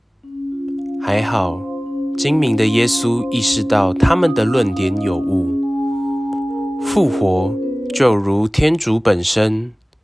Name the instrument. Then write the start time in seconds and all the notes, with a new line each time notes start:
vibraphone
0.24 C#4
0.52 F4
0.78 F5
1.05 C6
1.32 F5
1.59 C5
1.86 C#4
2.13 F4
2.39 F5
2.65 C6
2.92 F5
3.19 C5
3.45 C#4
3.73 F4
3.99 F5
4.26 D#6
4.54 F5
4.82 D#5
5.07 C#4
5.36 G#4
5.63 G#5
5.91 A#5
6.20 G#5
6.49 A#4
6.79 C#4 G#4
7.06 F4 A#4
7.35 F4 G#4 C5
7.63 B3 B4
7.90 D#4 C#5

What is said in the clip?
还好，精明的耶稣意识到他们的论点有误。复活就如天主本身，